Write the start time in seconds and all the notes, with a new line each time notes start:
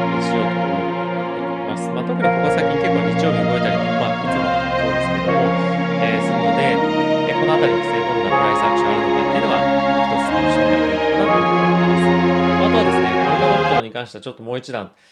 Already playing: A#2 F3 C#4 F4 A#4
0.06 A#3 A#4
0.33 F3 C#5
0.61 C#3 A#4
0.88 F3 C#5
1.15 A#3 A#4
1.42 C#4
1.69 F3 A#3
1.95 F3 C#4
2.16 D#4
2.22 A#1 A#2 F3 C#4 A#4 C#5 F5
2.48 F3
2.99 F4
3.24 A#3 A#4 D#5 F5
3.51 F4
3.76 C#5 F5
4.02 A#5
4.26 C2 C4 C5 D#5 F5
4.52 A#4
4.76 F4 D#5
5.02 F3
5.27 C#2 C#3 F3 C#4 A#4 C#5 F5
5.52 C#4
5.77 A#3 F5
6.02 F4
6.27 A#4 F5 A#5
6.53 F4
6.78 D#4 D#5 F5
7.04 A#5
7.29 F4 A#4 C#5 F5
7.54 A#4
7.79 F4
8.04 C#4
8.30 C#2 C#3 F3 F4 G#4 C#5 G#5
8.55 C#4
8.80 G#3 G#4
9.05 G#4
9.28 C#4 C#5 F5
9.53 G#4
9.77 F5 G#5
10.02 C#6
10.27 D#2 D#4 C5 D#5 G#5
10.53 C#5
10.78 G#4 A#4
11.03 C#4
11.26 F2 F3 G#3 F4 G#4 C#5 G#5
11.51 F4
11.76 G#3 A#5
12.00 G#4
12.23 G#4 C#5 G#5
12.48 G#4
12.72 F#4 A#4 G#5
12.96 C#6
13.19 D#2 G#4 C5 F5 G#5
13.24 G#4
13.45 C#5
13.70 G#4 F#5